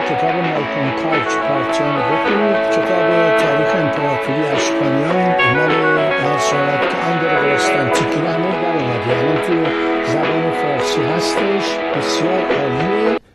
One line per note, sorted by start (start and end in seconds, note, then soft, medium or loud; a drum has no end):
0.00 0.50 G#1 medium
0.00 0.29 B2 medium
0.00 0.27 F#3 medium
0.00 0.26 B3 medium
0.00 0.55 B3 medium
0.00 0.27 B3 loud
0.00 0.55 C#4 medium
0.00 0.28 C#4 medium
0.00 0.54 F#4 medium
0.00 0.56 F#4 medium
0.00 0.28 F#4 loud
0.00 snare medium
0.14 kick medium
0.28 0.43 F#3 medium
0.28 0.42 B3 medium
0.28 0.41 C#4 medium
0.28 0.40 F#4 medium
0.28 mid tom medium
0.41 0.55 B3 soft
0.41 0.54 C#4 medium
0.41 0.55 F#4 medium
0.41 snare medium
0.55 0.82 A1 medium
0.55 0.85 A2 medium
0.55 0.80 E3 medium
0.55 0.82 A3 medium
0.55 2.80 A3 medium
0.55 0.82 C#4 loud
0.55 2.81 C#4 medium
0.55 0.81 E4 loud
0.55 2.81 E4 medium
0.55 0.83 E4 medium
0.55 0.81 A4 medium
0.55 0.82 C#5 loud
0.55 kick loud
0.55 open hi-hat medium
0.55 crash medium
0.55 shaker loud
0.82 1.10 E3 medium
0.82 1.11 A3 medium
0.82 1.11 C#4 medium
0.82 1.11 E4 medium
0.82 1.10 E4 medium
0.82 1.10 A4 medium
0.82 shaker medium
0.86 1.11 A1 medium
0.86 1.11 C#5 medium
0.86 snare soft
1.11 1.27 A2 medium
1.11 1.27 E3 medium
1.11 1.26 A3 medium
1.11 1.24 C#4 medium
1.11 1.62 E4 medium
1.11 1.24 E4 medium
1.11 1.25 A4 medium
1.11 1.62 A4 medium
1.11 1.63 B4 medium
1.11 snare loud
1.11 open hi-hat medium
1.11 shaker medium
1.15 1.40 A1 medium
1.25 1.38 A3 soft
1.25 1.38 C#4 soft
1.25 1.39 E4 medium
1.25 1.43 F#4 medium
1.39 1.67 A1 medium
1.39 1.55 E3 medium
1.39 1.55 A3 medium
1.39 1.54 C#4 medium
1.39 1.52 E4 medium
1.39 1.57 E4 medium
1.39 shaker medium
1.53 1.95 A3 soft
1.53 1.96 C#4 soft
1.53 1.95 E4 medium
1.53 1.68 F#4 medium
1.68 1.95 A1 medium
1.68 1.86 E4 medium
1.68 2.19 E4 medium
1.68 3.12 A4 medium
1.68 2.19 A4 medium
1.68 2.20 C#5 medium
1.68 kick loud
1.68 open hi-hat medium
1.68 shaker medium
1.85 1.97 C#4 medium
1.96 2.23 D2 medium
1.96 2.23 E3 medium
1.96 2.24 A3 medium
1.96 2.11 B3 medium
1.96 2.24 C#4 medium
1.96 2.24 E4 medium
1.96 kick medium
1.96 shaker medium
2.11 2.24 C#4 medium
2.24 2.52 A1 medium
2.24 2.55 A2 medium
2.24 2.53 E3 medium
2.24 2.54 A3 medium
2.24 2.42 B3 medium
2.24 2.54 C#4 medium
2.24 2.76 E4 medium
2.24 2.55 E4 medium
2.24 2.76 A4 medium
2.24 2.77 C#5 medium
2.24 snare loud
2.24 open hi-hat medium
2.24 shaker medium
2.40 2.54 A3 medium
2.53 2.80 A1 medium
2.53 2.69 E3 medium
2.53 4.21 A3 loud
2.53 2.68 A3 medium
2.53 2.67 C#4 medium
2.53 2.66 E4 medium
2.53 shaker medium
2.68 2.79 A3 soft
2.68 2.81 C#4 soft
2.68 2.81 E4 medium
2.81 3.09 A1 medium
2.81 3.11 A2 medium
2.81 3.08 E3 medium
2.81 3.09 A3 medium
2.81 5.08 A3 medium
2.81 3.09 C#4 medium
2.81 5.08 C#4 medium
2.81 3.10 E4 medium
2.81 3.08 E4 medium
2.81 5.08 E4 medium
2.81 3.08 A4 medium
2.81 3.08 C#5 medium
2.81 kick loud
2.81 open hi-hat medium
2.81 shaker medium
3.09 3.38 A1 medium
3.09 3.36 E3 medium
3.09 3.36 A3 medium
3.09 3.37 C#4 medium
3.09 3.37 E4 medium
3.09 3.37 A4 medium
3.09 shaker medium
3.13 3.37 C#5 medium
3.37 3.66 E2 medium
3.37 3.53 A2 medium
3.37 3.53 E3 medium
3.37 3.51 A3 medium
3.37 3.51 C#4 medium
3.37 3.49 E4 medium
3.37 3.90 E4 medium
3.37 snare loud
3.37 shaker medium
3.41 3.90 A4 medium
3.41 3.91 C#5 loud
3.51 3.66 A3 soft
3.51 3.67 C#4 medium
3.51 3.66 E4 medium
3.66 3.95 F#2 medium
3.66 3.82 E3 medium
3.66 3.81 A3 medium
3.66 3.80 C#4 medium
3.66 3.79 E4 medium
3.66 shaker medium
3.80 4.22 A3 medium
3.80 4.23 C#4 medium
3.80 4.23 E4 medium
3.96 4.22 A2 medium
3.96 4.46 E4 medium
3.96 4.46 A4 medium
3.96 5.11 A4 medium
3.96 4.46 C#5 medium
3.96 kick loud
3.96 open hi-hat medium
3.96 shaker medium
4.23 4.51 A1 medium
4.23 4.50 E3 medium
4.23 4.50 A3 medium
4.23 4.51 C#4 medium
4.23 4.52 E4 medium
4.23 kick medium
4.23 shaker medium
4.51 5.04 A1 loud
4.51 4.82 A2 medium
4.51 4.79 E3 loud
4.51 4.80 A3 loud
4.51 4.80 C#4 loud
4.51 5.03 E4 medium
4.51 4.80 E4 loud
4.51 5.03 A4 medium
4.51 5.03 C#5 loud
4.51 open hi-hat medium
4.51 shaker medium
4.55 snare loud
4.80 4.96 E3 medium
4.80 4.94 A3 medium
4.80 4.93 C#4 medium
4.80 4.92 E4 medium
4.80 shaker medium
4.93 5.09 A3 medium
4.93 5.08 C#4 medium
4.93 5.09 E4 medium
5.08 5.36 B1 medium
5.08 5.38 B2 medium
5.08 5.37 F#3 medium
5.08 5.38 B3 loud
5.08 7.35 B3 medium
5.08 7.35 C#4 medium
5.08 5.39 C#4 medium
5.08 5.35 F#4 loud
5.08 7.35 F#4 medium
5.08 5.38 F#4 medium
5.08 5.35 B4 medium
5.08 5.35 C#5 loud
5.08 kick loud
5.08 open hi-hat medium
5.08 shaker medium
5.37 5.64 B1 medium
5.37 5.65 F#3 medium
5.37 5.65 B3 medium
5.37 5.66 C#4 medium
5.37 5.63 F#4 medium
5.37 5.66 F#4 medium
5.37 5.64 B4 medium
5.37 5.64 C#5 medium
5.37 5.53 C#5 loud
5.37 shaker medium
5.42 snare soft
5.54 5.70 B4 medium
5.65 5.92 B1 loud
5.65 5.81 B2 medium
5.65 5.81 F#3 medium
5.65 5.81 B3 medium
5.65 5.81 C#4 medium
5.65 6.16 F#4 medium
5.65 5.80 F#4 medium
5.65 5.81 A4 loud
5.65 6.17 B4 medium
5.65 6.17 C#5 medium
5.69 snare loud
5.69 shaker medium
5.81 5.94 B3 soft
5.81 5.94 C#4 medium
5.81 5.96 F#4 medium
5.81 5.98 F#4 medium
5.95 6.21 B1 loud
5.95 6.10 F#3 medium
5.95 6.10 B3 medium
5.95 6.09 C#4 medium
5.95 6.10 E4 medium
5.95 6.08 F#4 medium
5.95 snare soft
5.95 shaker medium
6.09 6.52 B3 soft
6.09 6.24 C#4 loud
6.09 6.53 C#4 medium
6.09 6.52 F#4 medium
6.23 6.50 B1 medium
6.23 6.39 B3 medium
6.23 6.73 F#4 medium
6.23 7.38 F#4 medium
6.23 6.74 B4 medium
6.23 6.74 C#5 medium
6.23 kick loud
6.23 open hi-hat medium
6.23 shaker medium
6.38 6.53 A3 medium
6.52 6.78 E2 medium
6.52 6.80 F#3 loud
6.52 6.79 F#3 medium
6.52 6.79 B3 medium
6.52 6.79 C#4 medium
6.52 6.79 F#4 medium
6.52 kick medium
6.52 shaker medium
6.79 7.06 B1 medium
6.79 7.09 B2 medium
6.79 7.07 F#3 medium
6.79 8.49 F#3 loud
6.79 7.08 B3 medium
6.79 7.08 C#4 medium
6.79 7.29 F#4 medium
6.79 7.09 F#4 medium
6.79 7.30 B4 medium
6.79 7.30 C#5 medium
6.79 snare loud
6.79 open hi-hat medium
6.79 shaker medium
7.08 7.34 F#2 medium
7.08 7.23 F#3 medium
7.08 7.23 B3 medium
7.08 7.21 C#4 medium
7.08 7.21 F#4 medium
7.08 shaker medium
7.22 7.37 B3 soft
7.22 7.37 C#4 medium
7.22 7.37 F#4 medium
7.35 7.63 E1 medium
7.35 7.66 E2 medium
7.35 7.66 B2 medium
7.35 7.65 E3 medium
7.35 7.66 G#3 medium
7.35 9.63 B3 medium
7.35 7.66 B3 medium
7.35 7.61 E4 medium
7.35 9.62 E4 medium
7.35 7.67 E4 medium
7.35 9.62 G#4 medium
7.35 7.62 G#4 medium
7.35 7.62 B4 loud
7.35 kick loud
7.35 open hi-hat medium
7.35 shaker medium
7.64 7.91 E1 medium
7.64 9.09 B2 medium
7.64 7.94 E3 medium
7.64 7.94 G#3 medium
7.64 7.94 B3 medium
7.64 7.90 E4 medium
7.64 7.94 E4 medium
7.64 7.91 G#4 medium
7.64 7.91 D5 medium
7.64 snare soft
7.64 shaker medium
7.91 8.20 B1 medium
7.91 8.09 E2 medium
7.91 8.09 B2 medium
7.91 8.09 E3 medium
7.91 8.09 G#3 medium
7.91 8.42 E4 medium
7.91 8.08 E4 medium
7.91 8.43 G#4 medium
7.91 8.43 B4 loud
7.91 snare loud
7.91 open hi-hat medium
7.91 shaker medium
7.96 8.08 B3 medium
8.09 8.22 E3 medium
8.09 8.22 G#3 medium
8.09 8.23 B3 medium
8.09 8.23 E4 medium
8.22 8.48 D2 loud
8.22 8.37 E3 medium
8.22 8.36 G#3 medium
8.22 8.36 B3 medium
8.22 8.35 E4 medium
8.22 shaker medium
8.36 8.78 E3 medium
8.36 8.79 G#3 medium
8.36 8.79 B3 medium
8.36 8.80 E4 medium
8.51 8.77 E2 medium
8.51 9.01 E4 medium
8.51 9.65 G#4 medium
8.51 9.01 G#4 medium
8.51 9.01 B4 loud
8.51 kick loud
8.51 open hi-hat medium
8.51 shaker medium
8.79 9.05 E1 medium
8.79 9.08 E3 medium
8.79 9.08 G#3 medium
8.79 9.09 B3 medium
8.79 9.09 E4 medium
8.79 kick medium
8.79 shaker medium
9.08 9.58 E1 loud
9.08 9.37 E2 medium
9.08 9.37 B2 loud
9.08 9.36 E3 medium
9.08 9.36 G#3 loud
9.08 9.37 B3 medium
9.08 9.58 E4 medium
9.08 9.37 E4 loud
9.08 9.58 G#4 medium
9.08 9.59 B4 medium
9.08 snare medium
9.08 shaker medium
9.36 9.51 E3 medium
9.36 9.52 G#3 medium
9.36 9.51 B3 medium
9.36 9.49 E4 medium
9.36 mid tom medium
9.36 shaker medium
9.51 9.65 E3 medium
9.51 9.66 G#3 medium
9.51 9.66 B3 medium
9.51 9.65 E4 medium
9.51 floor tom medium
9.65 10.20 E1 medium
9.65 9.94 E2 medium
9.65 9.94 B2 loud
9.65 9.92 E3 medium
9.65 9.92 G#3 medium
9.65 10.14 B3 medium
9.65 11.91 B3 medium
9.65 9.93 B3 loud
9.65 10.15 E4 medium
9.65 11.91 E4 medium
9.65 9.94 E4 medium
9.65 10.15 G#4 medium
9.65 11.92 G#4 medium
9.65 10.15 B4 medium
9.65 kick loud
9.65 crash loud
9.65 shaker medium
9.93 11.36 B2 medium
9.93 10.08 E3 medium
9.93 10.07 G#3 medium
9.93 10.07 B3 medium
9.93 10.06 E4 medium
9.93 shaker medium
10.07 10.21 E3 soft
10.07 10.21 G#3 medium
10.07 10.22 B3 medium
10.07 10.22 E4 medium
10.07 shaker soft
10.21 10.50 E1 loud
10.21 10.51 E2 medium
10.21 10.51 B2 medium
10.21 10.50 E3 medium
10.21 10.50 G#3 medium
10.21 10.71 B3 medium
10.21 10.51 B3 medium
10.21 10.71 E4 medium
10.21 10.51 E4 loud
10.21 10.72 G#4 medium
10.21 10.72 B4 loud
10.21 snare loud
10.21 open hi-hat medium
10.21 shaker medium
10.51 10.79 B1 medium
10.51 10.94 E3 medium
10.51 10.94 G#3 medium
10.51 10.94 B3 medium
10.51 10.93 E4 medium
10.51 shaker medium
10.66 shaker soft
10.78 11.07 B1 medium
10.78 11.28 B3 loud
10.78 11.29 E4 medium
10.78 11.28 G#4 medium
10.78 11.38 G#4 medium
10.78 11.29 B4 loud
10.78 kick loud
10.78 open hi-hat medium
10.78 shaker medium
10.94 11.07 E3 medium
10.94 11.08 G#3 medium
10.94 11.08 B3 medium
10.94 11.08 E4 medium
11.08 11.35 E1 medium
11.08 11.22 E3 medium
11.08 11.23 G#3 medium
11.08 11.23 B3 medium
11.08 11.22 E4 medium
11.08 kick medium
11.08 shaker medium
11.23 11.36 E3 soft
11.23 11.36 G#3 medium
11.23 11.37 B3 medium
11.23 11.37 E4 medium
11.23 shaker soft
11.35 11.64 E1 medium
11.35 11.65 E2 medium
11.35 11.65 B2 medium
11.35 11.64 E3 medium
11.35 11.65 G#3 loud
11.35 11.85 B3 medium
11.35 11.65 B3 loud
11.35 11.85 E4 medium
11.35 11.66 E4 loud
11.35 11.85 G#4 medium
11.35 11.86 B4 loud
11.35 snare loud
11.35 open hi-hat medium
11.35 shaker medium
11.39 12.80 G#4 medium
11.64 11.92 E1 medium
11.64 11.79 E3 medium
11.64 11.80 G#3 medium
11.64 11.80 B3 medium
11.64 11.79 E4 medium
11.64 kick medium
11.64 shaker loud
11.80 11.94 E3 medium
11.80 11.94 G#3 medium
11.80 11.94 B3 medium
11.80 11.94 E4 medium
11.91 12.48 E1 loud
11.91 12.22 E2 medium
11.91 12.22 B2 medium
11.91 12.41 B3 medium
11.91 13.18 B3 medium
11.91 12.41 E4 medium
11.91 13.18 E4 medium
11.91 12.42 G#4 medium
11.91 13.18 G#4 medium
11.91 12.42 C#5 medium
11.91 kick loud
11.91 open hi-hat medium
11.91 shaker medium
11.95 12.23 E3 medium
11.95 12.23 G#3 loud
11.95 12.23 B3 loud
11.95 12.23 E4 medium
12.22 13.18 B2 medium
12.22 12.37 E3 medium
12.22 12.37 G#3 medium
12.22 12.37 B3 medium
12.22 12.36 E4 medium
12.22 shaker loud
12.36 12.51 E3 medium
12.36 12.51 G#3 medium
12.36 12.51 B3 medium
12.36 12.51 E4 medium
12.36 snare soft
12.36 shaker soft
12.48 12.78 E1 loud
12.48 12.80 E2 medium
12.48 12.79 B2 medium
12.48 12.78 E3 medium
12.48 12.98 B3 medium
12.48 12.98 E4 medium
12.48 12.99 G#4 medium
12.48 12.99 B4 loud
12.48 snare loud
12.48 open hi-hat medium
12.48 shaker medium
12.53 12.79 G#3 medium
12.53 12.79 B3 medium
12.53 12.80 E4 medium
12.79 13.06 B1 loud
12.79 13.18 E3 medium
12.79 13.18 G#3 medium
12.79 13.18 B3 medium
12.79 13.18 E4 medium
12.79 shaker medium
12.93 kick medium
12.93 shaker soft
13.05 13.18 E1 medium
13.05 13.18 B3 medium
13.05 13.18 E4 medium
13.05 13.18 G#4 medium
13.05 13.18 B4 loud
13.05 kick loud
13.05 open hi-hat medium
13.05 shaker medium